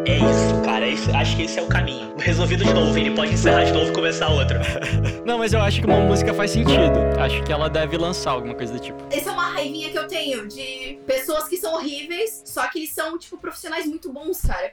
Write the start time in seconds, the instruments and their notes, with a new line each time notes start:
Already playing: grand piano E3 E4 G#4 D5 F#5
0.08 fingered electric bass A#1
0.21 grand piano A3 E4 G#4 B4
0.25 fingered electric bass A1, grand piano C#5
1.06 fingered electric bass G#1
1.69 fingered electric bass B1
2.26 fingered electric bass A1
2.64 fingered electric bass B1, grand piano A3 E4 G#4 B4 C#5
3.31 fingered electric bass A1
3.44 fingered electric bass E1, grand piano E3 E4 G#4 D5
3.49 grand piano F5
4.28 fingered electric bass E1
4.93 fingered electric bass G#1
5.50 fingered electric bass F1
5.87 grand piano E3 E4 G4 D5 F#5
5.91 fingered electric bass E1
5.96 grand piano G#4
6.55 fingered electric bass D2
6.66 grand piano C#3 C#4
6.71 fingered electric bass C#2, grand piano B4 D#5
6.76 grand piano E5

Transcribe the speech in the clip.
É isso, cara. É isso- acho que esse é o caminho. Resolvido de novo, Vini. Pode encerrar de novo e começar outro. Não, mas eu acho que uma música faz sentido. Acho que ela deve lançar alguma coisa do tipo. Essa é uma raivinha que eu tenho de pessoas que são horríveis, só que eles são, tipo, profissionais muito bons, cara.